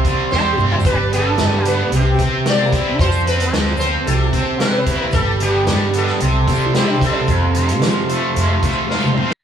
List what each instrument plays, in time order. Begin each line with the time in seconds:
Already playing: overdriven electric guitar C3, transistor combo organ G4 C5 E5 C6
0.04 overdriven electric guitar G3, kick, closed hi-hat
0.32 fretless electric bass E2, overdriven electric guitar G4, sitar C5, snare
0.58 fretless electric bass G2, overdriven electric guitar C4, mid tom
0.72 floor tom
0.85 fretless electric bass G1, overdriven electric guitar G3, transistor combo organ B4 D5 A5, sitar B4, kick, closed hi-hat
1.12 overdriven electric guitar B3, sitar A4, closed hi-hat
1.38 fretless electric bass G2, overdriven electric guitar G3, snare, closed hi-hat
1.57 sitar G4
1.65 overdriven electric guitar B3, sitar B4, closed hi-hat
1.91 fretless electric bass C2, overdriven electric guitar C3, transistor combo organ C4 G4 E5 G5, closed hi-hat
1.96 sitar G4
2.19 overdriven electric guitar C4, kick, closed hi-hat
2.45 overdriven electric guitar G4, snare, closed hi-hat
2.50 sitar D5
2.72 overdriven electric guitar E4, kick, closed hi-hat
2.99 fretless electric bass F2, overdriven electric guitar F3, transistor combo organ A4 F5, sitar C5, kick, closed hi-hat
3.26 overdriven electric guitar C4, sitar B4, closed hi-hat
3.40 closed hi-hat
3.52 fretless electric bass D2, overdriven electric guitar F3, snare, closed hi-hat
3.79 overdriven electric guitar C4, sitar C5, closed hi-hat
4.06 fretless electric bass C2, overdriven electric guitar C3, transistor combo organ G4 E5, sitar A4, closed hi-hat
4.33 overdriven electric guitar C4, kick, closed hi-hat
4.59 overdriven electric guitar G4, sitar B4, snare, closed hi-hat
4.86 overdriven electric guitar E4, kick, closed hi-hat
5.13 fretless electric bass G1, overdriven electric guitar G3, transistor combo organ G4 B4 D5 A5, sitar A4, kick, closed hi-hat
5.40 overdriven electric guitar B3, sitar G4, closed hi-hat
5.67 fretless electric bass G2, overdriven electric guitar G3, snare, closed hi-hat
5.93 overdriven electric guitar B3, closed hi-hat
5.97 sitar A4
6.07 snare
6.20 fretless electric bass C2, overdriven electric guitar C3, transistor combo organ C5 E5 C6, closed hi-hat
6.47 overdriven electric guitar G3, kick, closed hi-hat
6.73 overdriven electric guitar E4, sitar G4, snare, closed hi-hat
7.00 overdriven electric guitar C4, kick, closed hi-hat
7.05 sitar A4
7.26 overdriven electric guitar F2, fretless electric bass F2, kick, closed hi-hat
7.31 transistor combo organ A4 C5 F5
7.54 overdriven electric guitar C3, closed hi-hat
7.68 closed hi-hat
7.81 overdriven electric guitar F3, fretless electric bass F3, snare, closed hi-hat
8.09 overdriven electric guitar A3, closed hi-hat
8.35 fretless electric bass F2, overdriven electric guitar F3, closed hi-hat
8.62 overdriven electric guitar A3, kick, closed hi-hat
8.89 overdriven electric guitar F4, snare
9.04 mid tom
9.16 overdriven electric guitar C4, mid tom